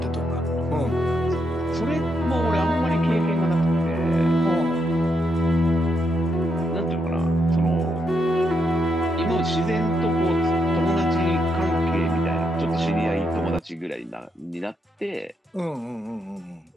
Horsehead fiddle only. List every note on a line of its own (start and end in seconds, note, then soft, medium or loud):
0.87 1.34 F#4 medium
1.32 2.23 E4 medium
2.22 3.11 D#4 loud
3.10 3.94 E4 medium
3.96 4.89 E4 loud
3.96 4.00 F#4 medium
4.90 6.34 E4 medium
6.32 6.45 F#4 medium
6.44 6.52 E4 medium
6.50 6.63 D#4 medium
6.62 6.70 E4 medium
8.08 8.52 F#4 loud
8.51 9.30 E4 loud
9.31 9.41 F#4 medium
9.40 13.59 E4 loud